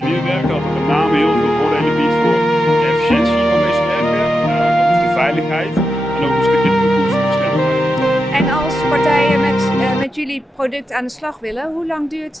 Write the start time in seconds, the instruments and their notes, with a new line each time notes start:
Already playing: felt piano C2 G2 D#3 D#5, string section D#3 C4 G4 C5
0.00 felt piano C3 G5
0.44 felt piano D#1 D#2, string section A#3 F4 A#4
0.49 flugelhorn G#4
0.88 felt piano D#3
1.33 felt piano A#2
1.78 felt piano D#3, flugelhorn A#4
2.23 felt piano F3
2.66 felt piano D#3
3.10 felt piano D#1 D#2, flugelhorn D5
3.55 felt piano D#3
4.00 felt piano A#2, flugelhorn D#5
4.43 felt piano D#3
4.48 flugelhorn F5
4.89 felt piano F3
5.32 felt piano D#3
5.76 felt piano C2, string section D#3 C4 G4 A#4
5.80 flugelhorn A#4
6.22 felt piano C3
6.65 felt piano G2
7.08 felt piano C3
7.13 flugelhorn D5
7.53 felt piano D#3
7.57 flugelhorn C5
7.97 felt piano C3
8.02 flugelhorn C5
8.40 felt piano C2, string section C5
8.47 flugelhorn A#4
8.84 felt piano C3
9.29 felt piano G2
9.74 felt piano C3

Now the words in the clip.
wie we werken, dat het met name heel veel voordelen biedt voor de efficiëntie waarmee ze werken, uh, ook de veiligheid en ook een stukje toekomstbestendigheid. En als partijen met, uh, met jullie product aan de slag willen, hoe lang duurt